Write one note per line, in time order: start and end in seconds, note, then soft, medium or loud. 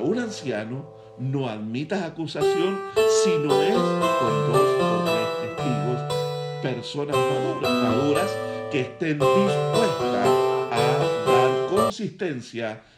0.00 2.88 A2 medium
0.00 2.89 A3 soft
0.00 2.90 C4 soft
0.00 1.81 E4 medium
0.00 1.84 A4 medium
2.41 2.87 G4 medium
2.97 3.34 A3 medium
2.97 3.49 A4 medium
3.49 3.74 G3 medium
3.49 3.94 B4 medium
3.75 4.00 F3 soft
4.01 4.26 E3 soft
4.01 4.54 C5 medium
4.27 4.52 D3 soft
4.54 4.78 C3 soft
4.54 5.06 D5 medium
4.79 5.04 F3 soft
5.06 5.43 E3 soft
5.06 6.10 E5 medium
5.58 6.69 D3 soft
6.10 7.13 B4 medium
7.13 7.49 C3 medium
7.13 7.57 C5 medium
7.64 7.88 B2 medium
7.64 8.08 E5 medium
7.88 8.83 A2 soft
8.15 9.21 D5 medium
9.21 9.45 C3 medium
9.21 9.73 C5 medium
9.47 9.71 D3 medium
9.74 9.98 E3 medium
9.74 10.17 B4 medium
10.00 10.23 B2 medium
10.24 10.61 C3 medium
10.24 10.68 A4 medium
10.76 11.00 D3 medium
10.76 11.27 B4 medium
11.01 11.25 E3 medium
11.26 11.63 C3 medium
11.26 11.77 C5 medium
11.77 11.90 A2 medium
11.77 11.90 D5 medium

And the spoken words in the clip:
un anciano no admitas acusación si no es con dos o tres testigos, personas maduras que estén dispuestas a dar consistencia